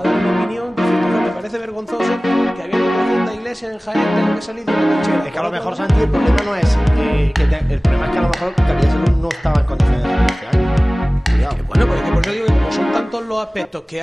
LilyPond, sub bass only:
\new Staff \with { instrumentName = "Sub bass" } { \clef bass \time 4/4 \key fis \major \tempo 4 = 123 r1 | r1 | r1 | gis,,8. b,,16 r8 ais,,8. r16 gis,,8 ais,,8 eis,,8 |
dis,,8. eis,,16 r8 fis,,8. r16 eis,,8 r16 fis,,16 dis,,16 eis,,16 | fis,,8. ais,,16 r8 gis,,8. r16 fis,,8 ais,,8 dis,,8 | eis,,8. gis,,16 r8 ais,,8 r2 | }